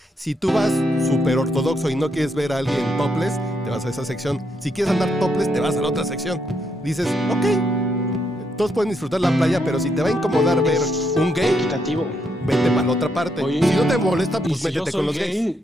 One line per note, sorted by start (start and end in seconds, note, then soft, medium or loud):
0.47 1.28 C3 medium
0.47 1.30 E3 medium
0.47 1.30 C4 medium
0.47 1.30 E4 medium
0.47 2.69 G4 medium
1.29 1.52 C3 soft
1.29 1.53 E3 soft
1.56 1.79 C3 medium
1.56 1.80 E3 medium
2.11 2.34 C3 soft
2.11 2.35 E3 medium
2.65 3.74 B2 medium
2.65 3.76 G3 medium
2.65 3.77 B3 medium
2.65 4.87 D4 medium
2.65 3.81 F#4 medium
3.75 3.98 B2 soft
3.75 4.00 G3 medium
4.31 4.53 B2 soft
4.31 4.54 G3 medium
4.84 5.92 A2 medium
4.84 5.94 D3 medium
4.84 5.95 F#3 medium
4.84 5.96 A3 medium
4.84 7.05 D4 medium
4.84 7.06 F#4 medium
5.94 6.17 A2 medium
5.94 6.17 D3 medium
5.94 6.18 F#3 medium
6.48 6.72 A2 soft
6.48 6.72 D3 medium
6.48 6.73 F#3 medium
7.03 8.11 B2 medium
7.03 8.14 G3 medium
7.03 8.14 B3 medium
7.03 8.15 D4 medium
7.03 8.15 F#4 medium
8.13 8.36 B2 soft
8.13 8.37 G3 medium
8.68 8.91 B2 soft
8.68 8.92 G3 medium
9.22 9.49 C3 medium
9.22 9.51 E3 medium
9.22 9.51 C4 medium
9.22 9.51 E4 medium
9.22 9.51 G4 medium
9.50 9.73 C3 soft
9.50 9.74 E3 soft
9.50 10.08 E4 medium
9.77 10.00 C3 soft
9.77 10.01 E3 soft
10.05 10.28 C3 soft
10.05 10.29 E3 soft
10.05 10.34 G4 medium
10.32 10.58 C3 medium
10.32 10.60 E3 medium
10.32 10.60 C4 medium
10.32 10.60 E4 medium
10.32 10.61 G4 medium
10.32 11.16 A4 medium
10.59 10.82 C3 soft
10.59 10.83 E3 soft
11.16 11.24 G4 medium
11.42 11.67 B2 medium
11.42 11.69 G3 medium
11.42 11.70 B3 medium
11.42 11.70 D4 medium
11.42 11.70 F#4 medium
11.42 12.49 F#4 medium
11.69 11.92 B2 soft
11.69 11.93 G3 soft
11.96 12.19 B2 medium
11.96 12.20 G3 soft
12.24 12.47 B2 soft
12.24 12.48 G3 soft
12.51 12.78 B2 medium
12.51 12.79 G3 medium
12.51 12.79 B3 medium
12.51 12.80 D4 medium
12.51 12.80 F#4 medium
12.79 13.02 B2 soft
12.79 13.03 G3 medium
13.61 13.87 A2 medium
13.61 13.89 D3 medium
13.61 13.89 F#3 medium
13.61 13.89 A3 medium
13.61 13.89 D4 medium
13.61 13.89 F#4 medium
13.88 14.11 A2 soft
13.88 14.12 F#3 soft
13.88 14.46 E4 medium
14.16 14.39 A2 medium
14.16 14.39 D3 soft
14.16 14.40 F#3 soft
14.44 14.47 A2 soft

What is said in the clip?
Si tú vas súper ortodoxo y no quieres ver a alguien topless, te vas a esa sección. Si quieres andar topless, te vas a la otra sección. Dices, ok, todos pueden disfrutar la playa, pero si te va a incomodar ver Es un gay, Equitativo. vete para la otra parte. Oye, si no te molesta, pues si yo métete soy con los gay gays.